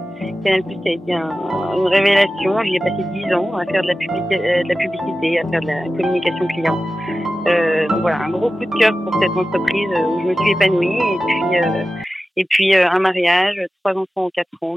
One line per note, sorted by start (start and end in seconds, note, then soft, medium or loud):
0.00 0.21 A1 soft
0.00 0.21 A2 soft
0.00 0.24 F3 soft
0.00 0.24 B3 soft
0.00 0.24 D4 soft
0.00 0.24 D5 medium
0.00 0.24 E5 medium
0.00 1.31 F5 medium
0.21 0.64 A1 soft
0.21 0.64 A2 soft
0.66 1.06 F3 soft
0.66 1.07 B3 soft
0.66 1.07 D4 soft
1.10 1.49 F3 soft
1.10 1.49 B3 soft
1.10 1.49 D4 soft
1.30 1.52 A5 medium
1.50 1.93 G#1 soft
1.50 1.93 G#2 soft
1.50 2.15 B5 medium
1.96 2.35 E3 soft
1.96 2.35 B3 soft
1.96 2.35 D4 soft
2.15 2.38 A5 medium
2.38 2.79 E3 soft
2.38 2.79 B3 soft
2.38 2.80 D4 soft
2.38 2.82 G#5 medium
2.81 3.24 G#1 soft
2.81 3.24 G#2 soft
2.81 3.24 F5 medium
3.23 3.65 E3 soft
3.23 3.65 B3 soft
3.23 3.65 D4 soft
3.23 3.68 E5 medium
3.67 4.07 E3 soft
3.67 4.07 B3 soft
3.67 4.08 D4 soft
3.67 4.10 D5 medium
4.09 4.52 A1 soft
4.09 4.52 A2 soft
4.09 4.75 F5 medium
4.54 4.97 E3 soft
4.54 4.97 C4 soft
4.54 4.97 E4 soft
4.75 5.00 E5 medium
4.99 5.40 E3 soft
4.99 5.40 C4 soft
4.99 5.40 E4 soft
4.99 6.04 A5 medium
5.43 5.82 E1 soft
5.43 5.82 E2 medium
5.85 6.22 E3 soft
5.85 6.22 C4 soft
5.85 6.23 E4 soft
6.03 6.25 G5 medium
6.25 6.63 E3 soft
6.25 6.63 C4 soft
6.25 6.63 E4 soft
6.25 6.66 A5 medium
6.65 7.05 A1 medium
6.65 7.05 A2 soft
6.65 7.26 B5 medium
7.07 7.45 G#3 soft
7.07 7.45 D4 soft
7.07 7.45 E4 soft
7.25 7.47 C6 medium
7.47 7.87 G#3 soft
7.47 7.87 D4 soft
7.47 7.87 E4 soft
7.47 7.90 D6 medium
7.89 8.31 A1 medium
7.89 8.31 A2 soft
7.89 8.73 E6 medium
8.32 8.70 G#3 soft
8.32 8.71 D4 soft
8.32 8.71 E4 soft
8.72 9.11 G#3 soft
8.72 9.11 D4 soft
8.72 9.11 E4 soft
8.72 9.14 D6 medium
9.12 9.53 A1 medium
9.12 9.53 A2 soft
9.12 9.53 C6 medium
9.52 9.93 A3 soft
9.52 9.93 C4 soft
9.52 9.93 E4 soft
9.52 9.96 B5 medium
9.95 10.35 A3 soft
9.95 10.35 C4 soft
9.95 10.36 E4 soft
9.95 10.38 A5 medium
10.37 10.79 E1 soft
10.37 10.79 E2 medium
10.37 11.00 C6 medium
10.80 11.18 A3 soft
10.80 11.18 C4 soft
10.80 11.18 E4 soft
11.00 11.21 B5 medium
11.20 11.61 A3 soft
11.20 11.61 C4 soft
11.20 11.61 E4 soft
11.20 11.43 A5 medium
11.42 11.63 F5 medium
11.63 12.04 A1 medium
11.63 12.04 A2 soft
11.63 12.04 G5 medium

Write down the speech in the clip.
Canal+, ça a été un, une révélation. J'y ai passé dix ans à faire de la, publicité, à faire de la communication client. Donc voilà, un gros coup de cœur pour cette entreprise où je me suis épanouie. Et puis, et puis un mariage, trois enfants en quatre ans.